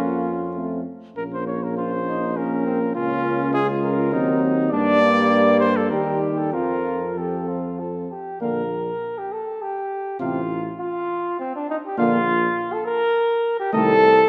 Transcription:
Already playing: F2 A#3 C#4 F4
0.55 A3 C4
1.16 A#1 A#3 C#4 A#4
1.34 C5
1.48 C#5
1.64 A#4
1.77 F4 C5
2.07 D#4
2.36 A#3 C#4 A#4
2.65 C4
2.95 C#2 A#3 C#4 F4
3.54 G#3 F4 G#4
3.84 A#4
4.13 D#2 F#3 C4 D#4
4.71 G2 G3 A#3 D4 D5
5.02 A#3
5.60 C5
5.76 A4
5.90 D#2 G3 D#4 G4 A#4
6.22 G4
6.38 A4
6.53 F2 F3 C4 F4 A#4
7.16 F3 C4 G4 A4
7.48 F4
7.79 A4
8.11 G4
8.41 A#1 D3 A#3 A#4 F5
9.18 G4
9.32 A4
9.62 G4
10.20 A1 C3 C4 F4 F5
10.80 F4
11.39 C4
11.55 D4
11.70 D#4
11.86 G4
11.98 A#1 D3 A#3 F4 F5
12.72 A4
12.86 A#4
13.60 G4
13.73 C2 D#3 A3 A4 D#5

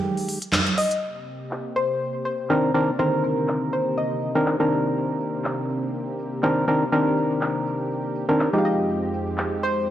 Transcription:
Already playing: D#3 G#3 G4
0.17 open hi-hat
0.29 open hi-hat
0.42 closed hi-hat
0.52 clap, high conga
0.67 closed hi-hat
0.78 D#5, open hi-hat
0.91 closed hi-hat
1.02 C3 A#3 C4 G4, crash
1.27 tambourine
1.51 clap, tambourine
1.76 C5
2.01 tambourine
2.14 tambourine
2.25 C5
2.39 tambourine
2.49 D#3 C4 D4 A#4, clap
2.74 D#3 C4 D4 A#4 D5
2.88 tambourine
2.99 D3 D#3 C4 A#4 C5
3.13 tambourine
3.24 A#4, tambourine
3.37 tambourine
3.48 clap, tambourine
3.73 C5, tambourine
3.86 tambourine
3.98 D#5
4.11 tambourine
4.22 tambourine
4.35 D#3 C4 D4 A#4
4.46 clap, tambourine
4.60 D#3 C4 D4 A#4, tambourine
4.71 tambourine
4.85 tambourine
4.96 tambourine
5.09 tambourine
5.20 tambourine
5.34 tambourine
5.44 clap, tambourine
5.70 tambourine
5.83 tambourine
5.94 tambourine
6.08 tambourine
6.19 tambourine
6.32 tambourine
6.43 D#3 C4 D4 A#4, clap
6.68 D#3 C4 D4 A#4, tambourine
6.81 tambourine
6.92 D#3 C4 D4 A#4, tambourine
7.06 tambourine
7.17 tambourine
7.31 tambourine
7.41 clap, tambourine
7.66 tambourine
7.80 tambourine
7.91 tambourine
8.04 tambourine
8.15 tambourine
8.29 D#3 C4 D4 A#4, tambourine
8.39 clap, tambourine
8.53 F3 G#3 D#4 G4, tambourine
8.58 F5
8.65 F2 G#3 C4 D#5, tambourine
8.78 tambourine
8.89 tambourine
9.03 tambourine
9.14 tambourine
9.27 tambourine
9.38 clap, tambourine
9.63 C5, tambourine
9.76 tambourine

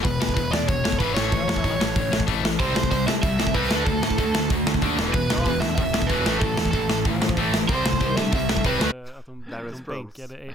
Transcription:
0.04 E1 E2 B2 B4, kick, open hi-hat
0.20 E1 E2 B2, snare
0.29 kick
0.34 E1 E2 B2 B4, kick, open hi-hat
0.51 E2 B2 D5, snare
0.67 E1 E2 B2 C#5, kick, open hi-hat
0.84 E2 B2, snare
0.92 kick
0.99 G#1 E2 B2 E3 B4, kick, open hi-hat
1.14 A1 A2 E3 A3 C#5, snare
1.32 A1 A2 E3, kick, open hi-hat
1.48 E2 A2 E3, snare
1.56 kick
1.64 A1 A2 E3, kick, open hi-hat
1.80 A1 A2 E3, snare
1.96 A1 A2 E3, kick, open hi-hat
2.12 A1 A2 E3, snare
2.20 kick
2.27 A1 A2 E3 A3, kick, open hi-hat
2.43 A2 E3, snare
2.59 C2 C3 G3 C4 C5, kick, open hi-hat
2.75 C2 C3 G3, snare
2.83 kick
2.91 C2 C3 G3 C5, kick, open hi-hat
3.07 C3 G3 E5, snare
3.23 C2 C3 G3 E5, kick, open hi-hat
3.39 C3 G3, snare
3.47 kick
3.54 C2 C3 G3 C4 B4, kick, open hi-hat
3.71 D2 D3 A3 D4, snare
3.85 D2 D3 A3 A4, kick, open hi-hat
4.02 A2 D3 A3, snare
4.10 kick
4.18 D2 D3 A3 A4, kick, open hi-hat
4.34 D2 D3 A3, snare
4.50 D2 D3 A3, kick, open hi-hat
4.66 D2 D3 A3, snare
4.74 kick
4.82 D#2 D3 A3 D4, kick, open hi-hat
4.98 E1 E2 B2 E3, snare
5.14 E1 E2 B2 B4, kick, open hi-hat
5.30 E1 E2 B2, snare
5.38 kick
5.44 E1 E2 B2 B4, kick, open hi-hat
5.60 E2 B2 E5, snare
5.75 E1 E2 B2 E5, kick, open hi-hat
5.93 E2 B2, snare
6.02 kick
6.07 E1 E2 B2 E3 B4, kick, open hi-hat
6.26 A1 A2 E3 A3, snare
6.40 A1 A2 E3 A4, kick, open hi-hat
6.57 E2 A2 E3, snare
6.65 kick
6.71 A1 A2 E3 A4, kick, open hi-hat
6.89 A1 A2 E3, snare
7.05 A1 A2 E3, kick, open hi-hat
7.21 A1 A2 E3, snare
7.29 kick
7.37 A1 A2 E3 A3, kick, open hi-hat
7.54 A2 E3, snare
7.69 C2 C3 G3 C4 C5, kick, open hi-hat
7.84 C2 C3 G3, snare
7.93 kick
8.00 C2 C3 G3 C5, kick, open hi-hat
8.16 C3 G3 E5, snare
8.32 C2 C3 G3 E5, kick, open hi-hat
8.49 C3 G3, snare
8.57 kick
8.64 C2 C3 G3 C4 B4, kick, open hi-hat
8.79 D2 D3 A3 D4, snare

